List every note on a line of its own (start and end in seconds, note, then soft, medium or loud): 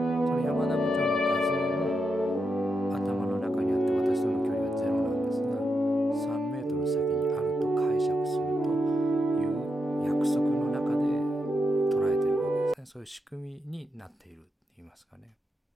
0.00 0.39 E2 medium
0.00 0.45 B3 medium
0.00 1.08 B3 loud
0.00 0.42 B4 loud
0.43 2.36 F#2 medium
0.43 0.88 A3 medium
0.43 1.86 D5 loud
0.88 2.37 A3 medium
1.36 1.87 A3 medium
1.84 2.37 C#4 medium
1.84 2.36 A4 loud
2.34 3.40 G2 medium
2.34 3.40 B3 medium
2.34 3.09 G4 loud
3.41 6.25 A2 medium
3.41 6.07 C#4 medium
3.41 4.38 C#4 medium
3.41 4.52 F#4 loud
4.50 5.05 C#4 medium
4.50 6.11 E4 medium
5.04 5.59 B3 medium
5.57 6.11 C#4 medium
6.10 6.62 D4 medium
6.62 12.34 D3 medium
6.62 7.56 D4 medium
6.62 7.56 F#4 medium
6.62 7.62 A4 medium
7.59 9.53 D4 medium
7.59 9.48 F#4 medium
7.59 8.59 F#4 medium
8.58 9.54 E4 medium
9.52 11.27 B3 medium
9.52 11.44 D4 medium
9.52 11.41 G4 medium
11.44 12.36 B3 medium
11.44 12.39 G4 medium
11.44 12.37 G4 medium
12.37 12.74 D3 medium
12.37 12.74 D4 medium
12.37 12.74 F#4 medium
12.37 12.74 B4 loud